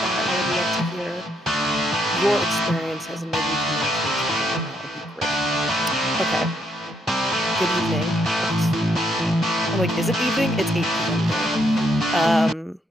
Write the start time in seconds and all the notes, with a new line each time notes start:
0.05 A2 E3 A3
0.28 C3 G3 C4
0.52 A2 E3 A3
1.47 D3 A3 D4
1.93 A2 E3 A3
2.16 C3 G3 C4
2.41 A2 E3 A3
3.34 D3 A3 D4
3.82 A2 E3 A3
4.05 C3 G3 C4
4.29 A2 E3 A3
5.22 D3 A3 D4
5.69 A2 E3 A3
5.92 C3 G3 C4
6.15 A2 E3 A3
7.08 C3 G3 C4
7.32 A2 E3 A3
7.54 A2 E3 A3
7.79 A2 E3
8.02 A2 E3
8.26 A2 E3 A3
8.49 A2 E3
8.73 A2 E3
8.96 A2 E3 A3
9.20 A2 E3
9.43 A2 E3 A3
9.66 A2 E3
9.90 A2 E3
10.14 A2 E3 A3
10.37 A2 E3
10.59 A2 E3
10.83 A2 E3 A3
11.06 A2 E3
11.31 D3 A3 D4
11.53 D3 A3
11.77 D3 A3
12.01 D3 A3 D4
12.25 D3 A3
12.48 D3 A3